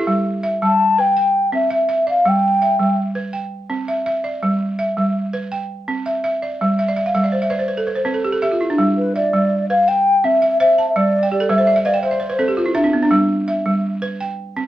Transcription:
0.00 balafon E4
0.07 balafon G3
0.43 balafon E5
0.62 balafon G3, flute A5
0.98 balafon B4, flute G5
1.17 balafon G5
1.52 balafon C4, flute E5
1.70 balafon E5, flute E5
1.89 balafon E5
2.07 balafon D5, flute F5
2.25 balafon G3, flute G5
2.62 balafon E5
2.79 balafon G3
3.15 balafon B4
3.33 balafon G5
3.70 balafon C4
3.88 balafon E5
4.06 balafon E5
4.24 balafon D5
4.43 balafon G3
4.79 balafon E5
4.97 balafon G3
5.33 balafon B4
5.52 balafon G5
5.88 balafon C4
6.06 balafon E5
6.24 balafon E5
6.42 balafon D5
6.61 balafon G3
6.79 balafon E5
6.88 balafon D5
6.96 balafon E5
7.06 balafon F5
7.15 balafon G3 E5
7.24 balafon D5
7.32 balafon C5
7.42 balafon E5
7.50 balafon B4 D5
7.59 balafon C5
7.68 balafon B4
7.77 balafon A4
7.87 balafon B4
7.95 balafon C5
8.05 balafon C4 B4
8.14 balafon A4
8.24 balafon G4
8.32 balafon A4
8.42 balafon G4 E5
8.52 balafon F4
8.61 balafon E4
8.70 balafon D4
8.78 balafon G3
8.97 flute B4
9.16 flute D5, balafon E5
9.33 balafon G3
9.70 balafon B4, flute F5
9.88 balafon G5, flute G5
10.24 balafon C4, flute E5
10.42 balafon E5
10.60 balafon C5 E5, flute E5
10.78 balafon A5
10.89 flute E5
10.96 balafon G3, flute D5
11.23 balafon G5
11.32 balafon G4, flute D5
11.40 balafon A4
11.49 balafon G3 B4, flute E5
11.58 balafon C5
11.67 balafon D5
11.76 balafon E5
11.85 balafon B4 F5, flute D5
11.94 balafon G5
12.03 flute C5, balafon E5
12.11 balafon D5
12.20 balafon C5
12.30 balafon B4
12.39 balafon C4 A4
12.48 balafon G4
12.57 balafon F4
12.66 balafon E4
12.75 balafon D4 E5
12.84 balafon C4
12.93 balafon B3
13.03 balafon D4
13.11 balafon G3
13.48 balafon E5
13.66 balafon G3
14.02 balafon B4
14.20 balafon G5
14.57 balafon C4

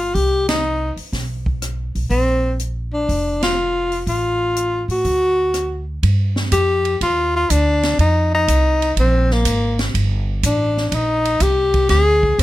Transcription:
Already playing: upright bass G1
0.00 tenor saxophone F4
0.14 upright bass C2, tenor saxophone G4, kick, open hi-hat
0.48 tenor saxophone D#4, snare, ride
0.96 muted upright bass stroke, open hi-hat
1.12 upright bass B1, kick, snare, open hi-hat
1.46 kick
1.62 cross-stick, closed hi-hat
1.95 upright bass B1, open hi-hat
2.10 upright bass A#1, tenor saxophone C4, kick, open hi-hat
2.59 closed hi-hat
2.93 tenor saxophone D4
3.09 upright bass F1, kick, open hi-hat
3.43 tenor saxophone F4, snare, ride
3.92 open hi-hat
4.06 upright bass A1, tenor saxophone F4, kick, open hi-hat
4.56 closed hi-hat
4.88 upright bass A2, tenor saxophone F#4, open hi-hat
5.05 upright bass D2, kick, open hi-hat
5.54 cross-stick, closed hi-hat
6.03 upright bass G2, kick, ride
6.36 snare
6.52 upright bass F2, tenor saxophone G4, kick, hi-hat pedal, ride
6.85 ride
7.01 upright bass D#2, tenor saxophone F4, kick, ride
7.36 tenor saxophone F4
7.50 upright bass D2, tenor saxophone D4, kick, hi-hat pedal, ride
7.83 snare, ride
7.99 upright bass F2, tenor saxophone D#4, kick, ride
8.34 tenor saxophone D#4
8.48 upright bass C2, kick, hi-hat pedal, ride
8.82 ride
8.97 upright bass A#1, tenor saxophone C4, kick, ride
9.31 tenor saxophone A#3, snare
9.45 upright bass G#1, kick, hi-hat pedal, ride
9.79 snare, ride
9.94 upright bass G1, kick, ride
10.43 upright bass A1, tenor saxophone D4, kick, hi-hat pedal, ride
10.77 snare
10.89 upright bass A#1, tenor saxophone D4, kick, ride
10.95 tenor saxophone D#4
11.25 ride
11.40 upright bass C2, tenor saxophone G4, kick, hi-hat pedal, ride
11.74 kick, ride
11.89 upright bass D2, tenor saxophone G#4, kick, snare, ride
12.23 kick
12.38 upright bass F2, kick

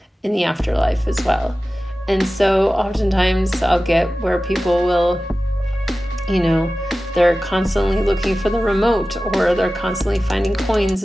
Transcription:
0.59 fm bass A1, synth texture C#5
1.18 snare
2.21 snare
2.95 fm bass A1
3.53 snare
4.56 snare
5.30 fm bass G1
5.89 snare
6.92 snare
7.65 fm bass E1
8.24 snare
9.34 snare
10.01 fm bass A1, closed hi-hat
10.15 closed hi-hat
10.30 cross-stick, closed hi-hat
10.45 closed hi-hat
10.59 snare, closed hi-hat
10.74 closed hi-hat
10.89 closed hi-hat

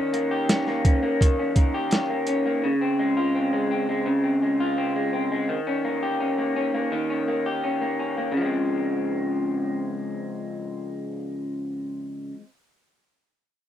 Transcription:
Already playing: clean electric guitar D#3 C#4
0.13 clean electric guitar A#3, closed hi-hat
0.31 clean electric guitar G4
0.49 clean electric guitar C#4, snare, closed hi-hat
0.67 clean electric guitar A#3, snare
0.85 clean electric guitar C#4, kick, closed hi-hat
1.03 clean electric guitar A#3
1.21 clean electric guitar D#3, kick, closed hi-hat
1.39 clean electric guitar C#4
1.56 clean electric guitar A#3, kick, closed hi-hat
1.74 clean electric guitar G4
1.91 clean electric guitar C#4, snare, closed hi-hat
2.10 clean electric guitar A#3
2.27 clean electric guitar C#4, closed hi-hat
2.46 clean electric guitar A#3
2.64 clean electric guitar C#3
2.81 clean electric guitar C4
2.99 clean electric guitar G#3
3.17 clean electric guitar F4
3.35 clean electric guitar C4
3.53 clean electric guitar G#3
3.71 clean electric guitar C4
3.89 clean electric guitar G#3
4.06 clean electric guitar C#3
4.24 clean electric guitar C4
4.42 clean electric guitar G#3
4.60 clean electric guitar F4
4.78 clean electric guitar C4
4.96 clean electric guitar G#3
5.13 clean electric guitar C4
5.31 clean electric guitar G#3
5.49 clean electric guitar D#3
5.67 clean electric guitar C#4
5.85 clean electric guitar A#3
6.03 clean electric guitar G4
6.20 clean electric guitar C#4
6.38 clean electric guitar A#3
6.56 clean electric guitar C#4
6.74 clean electric guitar A#3
6.92 clean electric guitar D#3
7.10 clean electric guitar C#4
7.28 clean electric guitar A#3
7.46 clean electric guitar G4
7.64 clean electric guitar C#4
7.81 clean electric guitar A#3
7.99 clean electric guitar C#4
8.17 clean electric guitar A#3
8.32 clean electric guitar C#3
8.37 clean electric guitar F3
8.41 clean electric guitar G#3 C4

